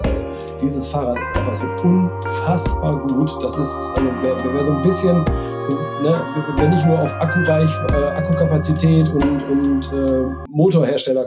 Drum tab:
HH |xxxxxxxxxxxx|xxxxxxxxxxxx|
SD |---o-----o--|--oo-o---o--|
BD |o-----o-----|o-----o-----|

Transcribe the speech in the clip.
also dieses Fahrrad ist einfach so unfassbar gut. Das ist, also wer, wer, so ein bisschen, so, ne, wer nicht nur auf Akkureich, äh, Akkukapazität und, und äh, Motorhersteller